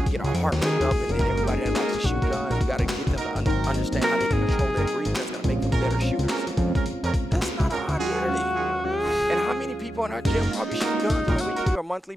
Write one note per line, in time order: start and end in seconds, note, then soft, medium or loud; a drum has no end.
0.00 0.82 F#3 medium
0.00 1.19 G#3 medium
0.00 1.10 C#4 medium
0.00 1.22 F4 medium
0.06 kick medium
0.06 closed hi-hat medium
0.24 0.33 C#2 medium
0.24 0.33 C#4 medium
0.24 0.33 F4 medium
0.24 0.34 F#4 medium
0.24 0.34 G#4 medium
0.24 closed hi-hat soft
0.34 0.50 F2 medium
0.34 closed hi-hat medium
0.52 0.61 D#2 loud
0.52 snare medium
0.52 closed hi-hat medium
0.62 0.78 D#3 medium
0.62 1.13 G#4 loud
0.62 snare loud
0.62 clap loud
0.62 closed hi-hat medium
0.80 0.89 D#2 medium
0.80 0.91 F#3 medium
0.80 0.91 D#4 medium
0.80 closed hi-hat medium
0.91 1.09 A#3 medium
0.91 1.09 F#4 medium
0.91 kick medium
0.91 open hi-hat medium
1.09 1.18 F1 medium
1.09 1.19 C#4 medium
1.09 1.36 A#4 medium
1.09 1.45 A#4 loud
1.09 closed hi-hat soft
1.19 1.58 F#1 loud
1.19 1.45 G#3 medium
1.19 1.45 A#3 medium
1.19 1.45 C#4 medium
1.19 1.46 D#4 medium
1.19 1.45 D#4 medium
1.19 1.46 F#4 medium
1.19 1.46 A#4 loud
1.19 kick loud
1.19 closed hi-hat medium
1.38 closed hi-hat medium
1.43 1.51 G4 medium
1.43 closed hi-hat medium
1.48 1.99 G#3 medium
1.48 1.99 A#3 medium
1.48 1.99 C#4 medium
1.48 1.99 D#4 medium
1.48 2.07 G#4 loud
1.65 1.74 G#1 medium
1.65 closed hi-hat medium
1.76 1.92 D#4 medium
1.76 1.92 F#4 medium
1.76 1.92 A#4 medium
1.76 snare loud
1.76 clap medium
1.76 closed hi-hat medium
1.94 1.98 A#1 medium
1.94 closed hi-hat medium
2.04 2.20 A#1 medium
2.04 3.05 G#3 medium
2.04 2.13 A3 soft
2.04 3.05 C#4 medium
2.04 3.06 D#4 medium
2.04 2.90 F#4 medium
2.04 kick medium
2.04 closed hi-hat medium
2.11 3.09 A#3 medium
2.22 2.32 D#4 medium
2.22 2.32 F#4 medium
2.22 2.32 A#4 medium
2.22 kick medium
2.22 closed hi-hat soft
2.33 2.40 A#1 medium
2.33 closed hi-hat medium
2.50 2.59 A#1 medium
2.50 2.60 D#4 medium
2.50 2.60 F#4 medium
2.50 2.60 A#4 medium
2.50 closed hi-hat soft
2.61 kick medium
2.61 closed hi-hat medium
2.78 2.88 F1 loud
2.78 kick medium
2.78 closed hi-hat medium
2.89 2.97 F#1 soft
2.89 snare loud
2.89 clap loud
2.89 closed hi-hat medium
3.07 3.16 F#1 loud
3.07 kick medium
3.07 closed hi-hat medium
3.17 3.34 D#4 medium
3.17 3.34 F#4 medium
3.17 3.34 A#4 medium
3.17 closed hi-hat medium
3.35 3.44 G1 medium
3.35 closed hi-hat soft
3.46 3.85 G#1 loud
3.46 3.71 F#3 medium
3.46 3.72 A#3 medium
3.46 3.72 C4 medium
3.46 3.72 D#4 medium
3.46 3.73 F#4 medium
3.46 3.73 A#4 loud
3.46 kick loud
3.46 closed hi-hat medium
3.64 closed hi-hat medium
3.74 4.25 F#3 medium
3.74 4.25 A#3 medium
3.74 4.26 C4 medium
3.74 4.26 D#4 loud
3.74 closed hi-hat medium
3.92 4.01 A#1 medium
3.92 closed hi-hat soft
4.02 4.19 C4 medium
4.02 4.19 F#4 medium
4.02 4.19 A#4 medium
4.02 4.34 A#4 loud
4.02 snare loud
4.02 clap medium
4.02 closed hi-hat medium
4.21 4.25 G#1 soft
4.21 closed hi-hat medium
4.31 4.46 G#1 loud
4.31 5.32 F#3 medium
4.31 5.32 A#3 medium
4.31 5.32 C4 medium
4.31 5.32 D#4 medium
4.31 5.45 G#4 loud
4.31 kick medium
4.31 closed hi-hat medium
4.48 4.58 C4 medium
4.48 4.58 F#4 medium
4.48 4.58 A#4 medium
4.48 kick loud
4.48 closed hi-hat soft
4.59 4.66 F#1 soft
4.59 kick loud
4.59 closed hi-hat medium
4.77 4.86 F#1 medium
4.77 4.86 C4 medium
4.77 4.86 F#4 medium
4.77 4.86 A#4 medium
4.77 closed hi-hat soft
4.87 closed hi-hat medium
5.05 5.14 G#1 medium
5.05 closed hi-hat medium
5.15 snare loud
5.15 clap loud
5.15 closed hi-hat medium
5.34 closed hi-hat medium
5.44 5.59 A#1 loud
5.44 5.95 G#3 loud
5.44 5.95 C4 medium
5.44 5.95 C#4 medium
5.44 5.96 F4 loud
5.44 kick medium
5.44 closed hi-hat medium
5.62 5.71 A1 medium
5.62 closed hi-hat soft
5.72 6.11 A#1 loud
5.72 5.99 C#4 medium
5.72 5.99 G#4 medium
5.72 5.99 A#4 loud
5.72 kick loud
5.72 closed hi-hat medium
5.91 closed hi-hat medium
6.01 6.52 G#3 medium
6.01 6.52 C4 medium
6.01 6.52 C#4 medium
6.01 6.52 F4 loud
6.01 closed hi-hat medium
6.19 6.27 C#2 loud
6.19 closed hi-hat soft
6.29 6.45 C#4 medium
6.29 6.45 G#4 medium
6.29 6.45 A#4 medium
6.29 snare loud
6.29 clap medium
6.29 closed hi-hat medium
6.47 6.51 F2 medium
6.47 closed hi-hat medium
6.57 6.73 F2 medium
6.57 7.58 G#3 medium
6.57 7.58 C4 medium
6.57 7.58 C#4 medium
6.57 7.59 F4 medium
6.57 kick medium
6.57 closed hi-hat medium
6.75 6.85 C#4 medium
6.75 6.85 G#4 medium
6.75 6.85 A#4 medium
6.75 kick loud
6.75 closed hi-hat medium
6.85 6.93 F2 medium
6.85 closed hi-hat medium
7.03 7.12 F2 medium
7.03 7.13 C#4 medium
7.03 7.13 G#4 medium
7.03 7.13 A#4 medium
7.03 closed hi-hat soft
7.14 kick medium
7.14 closed hi-hat medium
7.32 7.41 A#1 loud
7.32 kick medium
7.32 closed hi-hat medium
7.42 7.49 C#2 soft
7.42 snare loud
7.42 clap loud
7.42 closed hi-hat medium
7.60 7.69 C#2 medium
7.60 kick medium
7.60 closed hi-hat soft
7.70 7.87 C#4 medium
7.70 8.86 F#4 loud
7.70 7.87 G#4 medium
7.70 7.87 A#4 medium
7.70 closed hi-hat medium
7.88 7.97 D2 medium
7.88 closed hi-hat soft
7.98 8.24 D#2 medium
7.98 8.25 D#3 medium
7.98 8.25 F#3 medium
7.98 8.25 G#3 medium
7.98 8.25 C#4 medium
7.98 8.25 F4 medium
7.98 8.26 F#4 medium
7.98 8.26 G#4 loud
8.27 8.78 D#2 medium
8.27 8.78 F#3 medium
8.27 8.78 G#3 medium
8.27 8.79 C#4 medium
8.27 8.79 F5 medium
8.55 8.71 D#3 medium
8.55 8.71 C#4 medium
8.55 8.72 F4 medium
8.55 8.72 F#4 medium
8.55 8.72 G#4 medium
8.84 9.85 D#2 medium
8.84 9.85 F#3 medium
8.84 9.85 G#3 medium
8.84 9.85 C#4 medium
8.84 9.85 F4 medium
8.84 9.97 G#4 loud
9.01 9.11 D#3 medium
9.01 9.11 C#4 medium
9.01 9.11 F4 medium
9.01 9.11 F#4 medium
9.01 9.11 G#4 medium
9.30 9.39 D#3 medium
9.30 9.39 C#4 medium
9.30 9.39 F4 medium
9.30 9.39 F#4 medium
9.30 9.39 G#4 medium
10.25 10.49 F#1 loud
10.25 10.64 G#3 medium
10.25 10.64 A#3 medium
10.25 10.64 C#4 medium
10.25 10.52 D#4 medium
10.25 10.65 D#4 loud
10.25 10.52 F#4 medium
10.25 10.52 A#4 loud
10.25 kick loud
10.25 closed hi-hat medium
10.25 crash loud
10.25 tambourine medium
10.43 closed hi-hat medium
10.50 10.57 F4 medium
10.50 closed hi-hat medium
10.50 tambourine medium
10.56 11.42 D#4 loud
10.71 10.76 A#1 soft
10.71 11.18 G#3 medium
10.71 11.18 A#3 medium
10.71 11.19 C#4 medium
10.71 11.19 F4 medium
10.71 closed hi-hat medium
10.81 10.98 D#4 medium
10.81 10.98 F#4 medium
10.81 10.98 A#4 medium
10.81 snare loud
10.81 clap loud
10.81 closed hi-hat medium
10.81 tambourine loud
11.00 closed hi-hat medium
11.10 11.17 A#1 medium
11.10 kick medium
11.10 closed hi-hat medium
11.10 tambourine medium
11.28 11.37 A#1 medium
11.28 11.76 G#3 medium
11.28 11.76 A#3 medium
11.28 11.76 C#4 medium
11.28 11.37 D#4 medium
11.28 11.76 D#4 medium
11.28 11.37 F#4 medium
11.28 11.38 A#4 medium
11.28 kick loud
11.28 closed hi-hat medium
11.38 11.76 F#4 loud
11.38 closed hi-hat medium
11.38 tambourine medium
11.56 11.66 D#4 medium
11.56 11.66 F#4 medium
11.56 11.66 A#4 medium
11.56 closed hi-hat medium
11.66 11.74 G#1 medium
11.66 kick loud
11.66 closed hi-hat medium